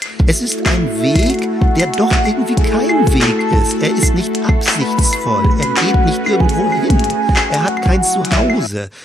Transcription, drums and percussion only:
0.02 closed hi-hat medium
0.02 claves medium
0.20 kick loud
0.52 closed hi-hat medium
0.66 kick loud
0.66 clap loud
0.66 closed hi-hat medium
0.66 claves medium
1.16 kick loud
1.16 closed hi-hat medium
1.16 claves medium
1.19 closed hi-hat medium
1.19 claves soft
1.23 closed hi-hat soft
1.23 claves soft
1.26 closed hi-hat soft
1.26 claves soft
1.30 closed hi-hat medium
1.34 closed hi-hat soft
1.34 claves soft
1.39 closed hi-hat soft
1.39 claves soft
1.43 closed hi-hat soft
1.43 claves soft
1.61 kick loud
1.80 closed hi-hat medium
1.80 claves medium
1.94 closed hi-hat medium
2.11 kick loud
2.11 clap loud
2.26 claves medium
2.57 kick loud
2.57 closed hi-hat medium
2.89 claves medium
3.07 kick loud
3.07 closed hi-hat medium
3.21 clap loud
3.21 closed hi-hat medium
3.39 claves medium
3.53 kick loud
3.71 closed hi-hat medium
3.85 closed hi-hat medium
4.03 kick loud
4.03 claves medium
4.35 closed hi-hat medium
4.49 kick loud
4.49 claves medium
4.67 clap loud
4.99 kick loud
4.99 closed hi-hat medium
5.13 closed hi-hat medium
5.13 claves medium
5.44 kick loud
5.63 closed hi-hat medium
5.63 claves soft
5.77 clap loud
5.77 closed hi-hat medium
5.94 kick loud
6.26 claves medium
6.40 kick loud
6.49 closed hi-hat medium
6.72 claves medium
6.90 kick loud
6.90 closed hi-hat medium
6.99 closed hi-hat medium
7.04 closed hi-hat medium
7.10 closed hi-hat soft
7.29 kick loud
7.36 clap loud
7.36 claves medium
7.39 claves medium
7.41 claves soft
7.44 claves soft
7.46 claves soft
7.49 claves soft
7.51 closed hi-hat medium
7.51 claves soft
7.68 closed hi-hat medium
7.77 claves soft
7.86 kick loud
8.25 closed hi-hat medium
8.32 kick loud
8.32 clap loud
8.32 closed hi-hat medium
8.50 claves medium

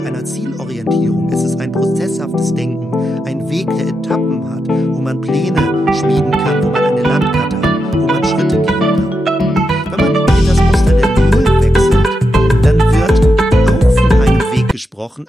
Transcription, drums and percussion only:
5.58 low conga medium
5.88 high conga medium
6.17 low conga medium
6.34 high conga medium
6.63 high conga medium
7.05 high conga medium
7.22 high conga medium
7.34 low conga medium
7.51 high conga medium
7.64 high conga medium
7.64 low conga medium
7.93 low conga medium
8.23 high conga medium
8.52 low conga medium
8.69 high conga medium
8.98 high conga medium
9.41 high conga medium
9.57 high conga medium
9.69 low conga medium
9.86 high conga medium
9.99 high conga medium
9.99 low conga medium
10.28 kick loud
10.28 crash medium
10.28 low conga medium
10.28 shaker medium
10.45 shaker medium
10.57 high conga medium
10.57 shaker medium
10.73 kick medium
10.73 cross-stick loud
10.73 shaker medium
10.87 kick medium
10.87 low conga medium
10.87 shaker medium
11.03 cross-stick medium
11.03 high conga medium
11.03 shaker medium
11.16 shaker soft
11.32 cross-stick medium
11.32 high conga medium
11.32 shaker medium
11.46 shaker medium
11.62 shaker medium
11.75 cross-stick loud
11.75 high conga medium
11.75 shaker medium
11.92 high conga medium
11.92 shaker loud
12.05 cross-stick medium
12.05 shaker medium
12.21 mid tom medium
12.21 high conga medium
12.21 shaker soft
12.34 high conga medium
12.34 low conga medium
12.34 shaker soft
12.50 cross-stick loud
12.50 mid tom loud
12.50 shaker loud
12.63 kick loud
12.63 low conga medium
12.63 shaker medium
12.80 shaker medium
12.93 high conga medium
12.93 shaker medium
13.09 kick medium
13.09 cross-stick medium
13.09 shaker loud
13.22 kick medium
13.22 low conga medium
13.22 shaker medium
13.39 cross-stick medium
13.39 high conga medium
13.39 shaker medium
13.51 kick medium
13.51 shaker soft
13.67 cross-stick medium
13.67 high conga medium
13.67 shaker loud
13.81 kick medium
13.81 shaker medium
13.97 shaker soft
14.10 kick loud
14.10 cross-stick loud
14.10 high conga medium
14.10 shaker medium
14.27 high conga medium
14.27 shaker medium
14.40 cross-stick medium
14.40 shaker medium
14.56 mid tom medium
14.56 high conga medium
14.56 shaker soft

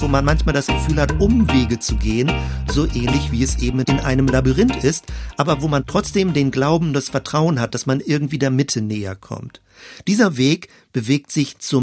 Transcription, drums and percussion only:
0.28 kick loud
0.28 closed hi-hat medium
0.69 closed hi-hat medium
0.89 closed hi-hat medium
1.09 kick loud
1.09 cross-stick loud
1.09 closed hi-hat medium
1.30 closed hi-hat medium
1.49 closed hi-hat medium
1.71 closed hi-hat medium
1.89 kick loud
1.89 closed hi-hat medium
2.10 closed hi-hat soft
2.29 closed hi-hat medium
2.69 kick loud
2.69 cross-stick loud
2.69 closed hi-hat medium
2.90 closed hi-hat medium
3.09 open hi-hat medium
3.49 kick loud
3.49 closed hi-hat medium
3.89 closed hi-hat medium
4.09 closed hi-hat medium
4.28 kick loud
4.28 cross-stick loud
4.28 closed hi-hat medium
4.49 closed hi-hat medium
4.68 closed hi-hat medium
4.89 closed hi-hat medium
5.08 kick loud
5.08 closed hi-hat loud
5.30 closed hi-hat soft
5.48 closed hi-hat medium
5.89 kick loud
5.89 cross-stick loud
5.89 closed hi-hat medium
6.10 closed hi-hat medium
6.28 open hi-hat medium
6.68 kick loud
6.68 closed hi-hat medium
7.08 closed hi-hat medium
7.29 closed hi-hat medium
7.48 kick loud
7.48 cross-stick loud
7.48 closed hi-hat medium
7.70 closed hi-hat medium
7.88 closed hi-hat medium
8.10 closed hi-hat medium
8.28 kick loud
8.28 closed hi-hat medium
8.49 closed hi-hat soft
8.68 closed hi-hat medium
9.08 kick loud
9.08 snare medium
9.08 closed hi-hat medium
9.29 snare medium
9.29 closed hi-hat medium
9.48 closed hi-hat medium
9.48 mid tom loud
9.69 floor tom medium

